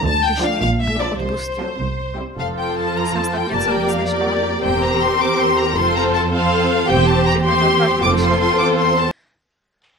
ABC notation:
X:1
M:6/8
L:1/8
Q:3/8=106
K:F
V:1 name="Violin section"
a g f f e d | c4- c z | f g a b a g | a g f d3 |
g b c' d' c' b | c' b a f3 | g a b c'3 | d' c' c' d' c' a |]
V:2 name="Violin section"
z2 [Fd] z2 [Fd] | z2 [FA] z2 [EG] | A6 | [Bd]3 [Bd]3 |
[Bc]6 | [Ac]3 [Ac]3 | [Gc]3 [Gc]3 | [Ac]6 |]
V:3 name="Viola section"
z2 [F,D] z2 [F,D] | z2 [F,C] z2 [G,C] | [F,F]6 | [B,G]3 [B,G]3 |
[CG]6 | [CF]3 [CF]3 | [CG]3 [CG]3 | [CF]6 |]
V:4 name="Cello section" clef=bass
D,3 B,,3 | C,3 C,3 | F,,6 | F,,6 |
E,,6 | F,,6 | E,,6 | F,,3 E,,3 |]
V:5 name="Double bass section" clef=bass
D,,2 z B,,,2 z | C,,2 z C,,2 z | F,,,2 z4 | F,,,2 z4 |
E,,,2 z4 | F,,,2 z4 | E,,,2 z4 | F,,,2 z4 |]